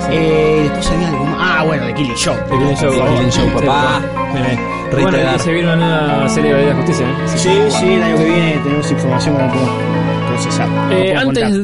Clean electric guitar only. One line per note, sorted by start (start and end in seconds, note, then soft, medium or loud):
0.03 0.21 C#4 medium
0.17 0.35 G#4 medium
0.30 0.43 C#5 soft
0.44 0.63 C#5 medium
0.58 0.76 C#4 medium
0.85 1.04 C4 medium
1.13 1.27 C5 medium
1.27 1.45 C#5 medium
1.41 1.59 G#4 medium
1.68 1.86 C#4 medium
1.82 2.00 G#4 medium
1.96 2.08 C5 medium
2.09 2.28 C5 medium
2.23 2.41 C#4 medium
2.51 2.69 C4 medium
2.79 2.92 A#4 medium
2.92 3.10 C5 medium
3.06 3.24 F4 medium
3.34 3.52 C#4 medium
3.47 3.65 F4 medium
3.61 3.74 C5 medium
3.75 3.93 C5 medium
3.89 4.07 C#4 medium
4.16 4.34 C4 medium
4.44 4.57 A#4 medium
4.58 4.75 C5 medium
4.71 4.89 F4 medium
4.99 5.17 C#4 medium
5.12 5.31 F4 medium
5.26 5.39 C#5 medium
5.40 5.58 C#5 medium
5.54 5.72 D#4 medium
5.81 5.99 C#4 medium
6.09 6.22 A4 medium
6.22 6.41 C#5 medium
6.36 6.54 F#4 medium
6.64 6.82 D#4 medium
6.78 6.96 F#4 medium
6.92 7.04 C#5 medium
7.05 7.23 C#5 medium
7.19 7.37 D#4 medium
7.47 7.65 C#4 medium
7.74 7.88 A4 medium
7.88 8.06 C#5 medium
8.02 8.20 F#4 medium
8.29 8.47 D#4 medium
8.43 8.61 F#4 medium
8.57 8.69 C#5 medium
8.70 8.88 C#5 medium
8.84 9.02 D#4 medium
9.12 9.30 C#4 medium
9.39 9.53 B4 medium
9.53 9.66 C#5 medium
9.67 9.85 A4 medium
9.94 10.12 D#4 medium
10.08 10.21 A4 medium
10.22 10.34 C#5 medium
10.35 10.53 C#5 medium
10.49 10.67 D#4 medium
10.76 10.95 C#4 medium